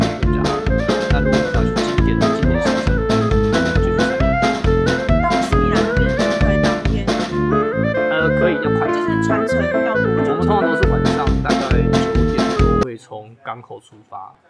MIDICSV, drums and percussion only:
0, 0, Header, 1, 2, 480
1, 0, Start_track
1, 0, Tempo, 441826
1, 248, Time_signature, 2, 2, 24, 8
1, 13940, End_track
2, 0, Start_track
2, 0, Title_t, "Drums"
2, 9, Note_on_c, 9, 38, 86
2, 117, Note_off_c, 9, 38, 0
2, 246, Note_on_c, 9, 36, 75
2, 355, Note_off_c, 9, 36, 0
2, 480, Note_on_c, 9, 38, 89
2, 589, Note_off_c, 9, 38, 0
2, 722, Note_on_c, 9, 36, 59
2, 831, Note_off_c, 9, 36, 0
2, 840, Note_on_c, 9, 38, 24
2, 949, Note_off_c, 9, 38, 0
2, 961, Note_on_c, 9, 38, 91
2, 1070, Note_off_c, 9, 38, 0
2, 1080, Note_on_c, 9, 38, 61
2, 1189, Note_off_c, 9, 38, 0
2, 1200, Note_on_c, 9, 36, 80
2, 1309, Note_off_c, 9, 36, 0
2, 1435, Note_on_c, 9, 38, 84
2, 1543, Note_off_c, 9, 38, 0
2, 1560, Note_on_c, 9, 38, 28
2, 1669, Note_off_c, 9, 38, 0
2, 1674, Note_on_c, 9, 38, 27
2, 1676, Note_on_c, 9, 36, 62
2, 1783, Note_off_c, 9, 38, 0
2, 1785, Note_off_c, 9, 36, 0
2, 1909, Note_on_c, 9, 38, 89
2, 2018, Note_off_c, 9, 38, 0
2, 2022, Note_on_c, 9, 38, 57
2, 2131, Note_off_c, 9, 38, 0
2, 2153, Note_on_c, 9, 36, 77
2, 2262, Note_off_c, 9, 36, 0
2, 2396, Note_on_c, 9, 38, 86
2, 2505, Note_off_c, 9, 38, 0
2, 2519, Note_on_c, 9, 38, 31
2, 2627, Note_off_c, 9, 38, 0
2, 2637, Note_on_c, 9, 36, 59
2, 2746, Note_off_c, 9, 36, 0
2, 2879, Note_on_c, 9, 38, 83
2, 2987, Note_off_c, 9, 38, 0
2, 2997, Note_on_c, 9, 38, 61
2, 3105, Note_off_c, 9, 38, 0
2, 3117, Note_on_c, 9, 36, 74
2, 3226, Note_off_c, 9, 36, 0
2, 3357, Note_on_c, 9, 38, 74
2, 3465, Note_off_c, 9, 38, 0
2, 3478, Note_on_c, 9, 38, 30
2, 3587, Note_off_c, 9, 38, 0
2, 3598, Note_on_c, 9, 36, 65
2, 3599, Note_on_c, 9, 38, 21
2, 3706, Note_off_c, 9, 36, 0
2, 3708, Note_off_c, 9, 38, 0
2, 3715, Note_on_c, 9, 38, 21
2, 3824, Note_off_c, 9, 38, 0
2, 3828, Note_on_c, 9, 38, 88
2, 3936, Note_off_c, 9, 38, 0
2, 3954, Note_on_c, 9, 38, 57
2, 4063, Note_off_c, 9, 38, 0
2, 4080, Note_on_c, 9, 36, 75
2, 4188, Note_off_c, 9, 36, 0
2, 4327, Note_on_c, 9, 38, 85
2, 4435, Note_off_c, 9, 38, 0
2, 4566, Note_on_c, 9, 36, 65
2, 4675, Note_off_c, 9, 36, 0
2, 4802, Note_on_c, 9, 38, 94
2, 4911, Note_off_c, 9, 38, 0
2, 4921, Note_on_c, 9, 38, 54
2, 5029, Note_off_c, 9, 38, 0
2, 5044, Note_on_c, 9, 36, 70
2, 5048, Note_on_c, 9, 38, 24
2, 5153, Note_off_c, 9, 36, 0
2, 5156, Note_off_c, 9, 38, 0
2, 5282, Note_on_c, 9, 38, 81
2, 5390, Note_off_c, 9, 38, 0
2, 5405, Note_on_c, 9, 38, 29
2, 5514, Note_off_c, 9, 38, 0
2, 5526, Note_on_c, 9, 36, 67
2, 5634, Note_off_c, 9, 36, 0
2, 5759, Note_on_c, 9, 38, 80
2, 5868, Note_off_c, 9, 38, 0
2, 5873, Note_on_c, 9, 38, 66
2, 5982, Note_off_c, 9, 38, 0
2, 6002, Note_on_c, 9, 36, 78
2, 6111, Note_off_c, 9, 36, 0
2, 6243, Note_on_c, 9, 38, 88
2, 6352, Note_off_c, 9, 38, 0
2, 6482, Note_on_c, 9, 36, 64
2, 6591, Note_off_c, 9, 36, 0
2, 6604, Note_on_c, 9, 38, 26
2, 6712, Note_off_c, 9, 38, 0
2, 6720, Note_on_c, 9, 38, 90
2, 6829, Note_off_c, 9, 38, 0
2, 6838, Note_on_c, 9, 38, 65
2, 6947, Note_off_c, 9, 38, 0
2, 6961, Note_on_c, 9, 36, 74
2, 7070, Note_off_c, 9, 36, 0
2, 7205, Note_on_c, 9, 38, 85
2, 7314, Note_off_c, 9, 38, 0
2, 7446, Note_on_c, 9, 36, 69
2, 7448, Note_on_c, 9, 38, 23
2, 7554, Note_off_c, 9, 36, 0
2, 7556, Note_off_c, 9, 38, 0
2, 7684, Note_on_c, 9, 38, 90
2, 7792, Note_off_c, 9, 38, 0
2, 7809, Note_on_c, 9, 38, 66
2, 7918, Note_off_c, 9, 38, 0
2, 11765, Note_on_c, 9, 36, 79
2, 11874, Note_off_c, 9, 36, 0
2, 12001, Note_on_c, 9, 38, 85
2, 12109, Note_off_c, 9, 38, 0
2, 12243, Note_on_c, 9, 36, 63
2, 12244, Note_on_c, 9, 38, 25
2, 12351, Note_off_c, 9, 36, 0
2, 12353, Note_off_c, 9, 38, 0
2, 12482, Note_on_c, 9, 38, 84
2, 12591, Note_off_c, 9, 38, 0
2, 12598, Note_on_c, 9, 38, 59
2, 12707, Note_off_c, 9, 38, 0
2, 12720, Note_on_c, 9, 36, 84
2, 12829, Note_off_c, 9, 36, 0
2, 12958, Note_on_c, 9, 38, 87
2, 13067, Note_off_c, 9, 38, 0
2, 13201, Note_on_c, 9, 36, 64
2, 13204, Note_on_c, 9, 38, 24
2, 13309, Note_off_c, 9, 36, 0
2, 13313, Note_off_c, 9, 38, 0
2, 13327, Note_on_c, 9, 38, 22
2, 13435, Note_off_c, 9, 38, 0
2, 13447, Note_on_c, 9, 38, 94
2, 13555, Note_off_c, 9, 38, 0
2, 13564, Note_on_c, 9, 38, 61
2, 13672, Note_off_c, 9, 38, 0
2, 13681, Note_on_c, 9, 36, 87
2, 13684, Note_on_c, 9, 38, 27
2, 13790, Note_off_c, 9, 36, 0
2, 13792, Note_off_c, 9, 38, 0
2, 13940, End_track
0, 0, End_of_file